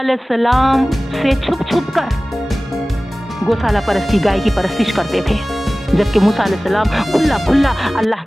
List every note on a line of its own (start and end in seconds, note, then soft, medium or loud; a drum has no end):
0.52 0.86 C#2 loud
0.52 1.10 C#3 medium
0.52 2.08 G#3 medium
0.52 2.08 C#4 medium
0.52 2.09 F4 medium
0.52 2.08 A#4 medium
0.52 kick loud
0.52 closed hi-hat medium
0.73 0.84 C#4 medium
0.73 0.84 G#4 medium
0.73 0.84 A#4 medium
0.73 0.84 F5 medium
0.73 closed hi-hat medium
0.92 1.26 A#1 medium
0.92 kick medium
0.92 snare medium
0.92 closed hi-hat medium
1.12 1.23 C#4 medium
1.12 1.24 G#4 medium
1.12 1.24 A#4 medium
1.12 1.24 D#5 medium
1.12 closed hi-hat medium
1.31 1.65 C#2 medium
1.31 kick loud
1.31 closed hi-hat medium
1.53 1.70 A#5 medium
1.53 closed hi-hat medium
1.71 2.05 D#2 medium
1.71 1.92 C#6 medium
1.71 1.92 F6 medium
1.71 snare loud
1.71 closed hi-hat medium
1.93 2.31 A#5 medium
1.93 2.31 C#6 medium
1.93 closed hi-hat medium
2.10 2.44 C#2 loud
2.10 2.68 C#3 medium
2.10 2.89 G#3 medium
2.10 2.89 C#4 medium
2.10 2.50 F4 medium
2.10 2.50 A#4 medium
2.10 kick loud
2.10 closed hi-hat medium
2.32 2.43 C#4 medium
2.32 2.43 G#4 medium
2.32 2.43 A#4 medium
2.32 2.43 F5 medium
2.32 closed hi-hat medium
2.49 2.84 C2 medium
2.49 2.71 G#4 medium
2.49 2.71 F5 medium
2.49 kick medium
2.49 snare loud
2.49 closed hi-hat medium
2.71 2.82 C#4 medium
2.71 2.89 F4 medium
2.71 2.82 G#4 medium
2.71 2.82 A#4 medium
2.71 3.09 C#5 medium
2.71 2.82 F5 medium
2.71 closed hi-hat medium
2.89 3.24 A#1 medium
2.89 3.47 A#2 medium
2.89 3.68 G#3 medium
2.89 3.68 D4 medium
2.89 3.29 F4 medium
2.89 3.29 A#4 medium
2.89 kick medium
2.89 closed hi-hat medium
3.12 3.29 A#5 medium
3.12 closed hi-hat medium
3.29 3.48 D#2 medium
3.29 3.50 G#4 medium
3.29 3.50 F5 medium
3.29 3.51 A#5 medium
3.29 3.51 D6 medium
3.29 snare medium
3.51 3.66 D2 medium
3.51 3.68 F4 soft
3.51 3.89 D5 medium
3.51 3.89 F6 medium
3.51 mid tom medium
3.60 floor tom medium
3.69 4.03 C#2 loud
3.69 4.27 C#3 medium
3.69 5.24 G#3 medium
3.69 5.24 C#4 medium
3.69 5.24 F4 medium
3.69 5.24 A#4 medium
3.69 4.33 F5 medium
3.69 kick loud
3.69 closed hi-hat medium
3.90 4.01 C#4 medium
3.90 4.01 G#4 medium
3.90 4.01 A#4 medium
3.90 4.02 F5 medium
3.90 closed hi-hat medium
4.09 4.43 G#1 medium
4.09 kick medium
4.09 snare loud
4.09 closed hi-hat medium
4.30 4.40 C#4 medium
4.30 4.41 G#4 medium
4.30 4.40 A#4 medium
4.30 5.29 D#5 medium
4.30 4.41 F5 medium
4.30 kick medium
4.30 closed hi-hat medium
4.40 snare soft
4.48 4.82 C2 medium
4.48 kick medium
4.48 closed hi-hat medium
4.70 4.80 C#4 medium
4.70 4.80 G#4 medium
4.70 4.80 A#4 medium
4.70 4.80 F5 medium
4.70 closed hi-hat medium
4.87 5.21 C#2 medium
4.87 snare loud
4.87 closed hi-hat medium
5.09 5.20 C#4 medium
5.09 5.20 G#4 medium
5.09 5.20 A#4 medium
5.09 5.20 D#5 medium
5.09 closed hi-hat medium
5.25 5.61 C#2 loud
5.25 5.85 C#3 medium
5.25 6.04 G#3 medium
5.25 6.04 C#4 medium
5.25 6.04 F4 medium
5.25 6.04 A#4 medium
5.25 5.87 C#5 loud
5.25 kick loud
5.25 closed hi-hat medium
5.48 5.60 C#4 medium
5.48 5.60 G#4 medium
5.48 5.59 A#4 medium
5.48 5.60 F5 medium
5.48 closed hi-hat medium
5.66 6.01 C2 medium
5.66 kick medium
5.66 snare medium
5.66 closed hi-hat medium
5.88 5.99 C#4 medium
5.88 6.63 G#4 medium
5.88 5.99 G#4 medium
5.88 5.99 A#4 medium
5.88 5.99 C#5 medium
5.88 kick medium
5.88 closed hi-hat medium
5.97 snare soft
6.05 6.40 A#1 medium
6.05 6.64 A#2 medium
6.05 6.84 G#3 medium
6.05 6.84 D4 medium
6.05 6.84 F4 medium
6.05 6.84 A#4 medium
6.05 kick medium
6.05 snare soft
6.05 closed hi-hat medium
6.28 6.38 D4 medium
6.28 6.38 G#4 medium
6.28 6.38 A#4 medium
6.28 6.38 F5 medium
6.28 closed hi-hat medium
6.45 6.64 F2 medium
6.45 snare loud
6.45 closed hi-hat medium
6.66 6.83 E2 medium
6.66 6.77 D4 medium
6.66 6.77 G#4 medium
6.66 6.77 A#4 medium
6.66 6.77 G#5 medium
6.66 closed hi-hat medium
6.84 7.25 D#2 loud
6.84 7.42 D#3 medium
6.84 8.05 D#4 medium
6.84 8.05 F4 medium
6.84 8.05 F#4 medium
6.84 8.05 C#5 medium
6.84 7.48 F5 loud
6.84 kick loud
6.84 closed hi-hat medium
7.07 7.17 C#4 medium
7.07 7.17 F4 medium
7.07 7.17 F#4 medium
7.07 7.18 D#5 medium
7.07 closed hi-hat medium
7.24 7.59 F2 medium
7.24 kick medium
7.24 snare loud
7.24 closed hi-hat medium
7.46 7.57 C#4 medium
7.46 7.57 F4 medium
7.46 7.57 F#4 medium
7.46 8.05 D#5 medium
7.46 7.57 D#5 medium
7.46 kick medium
7.46 closed hi-hat medium
7.55 snare soft
7.63 7.98 F#2 medium
7.63 kick medium
7.63 closed hi-hat medium
7.85 7.96 C#4 medium
7.85 7.96 F4 medium
7.85 7.96 F#4 medium
7.85 7.96 A#4 medium
7.85 closed hi-hat medium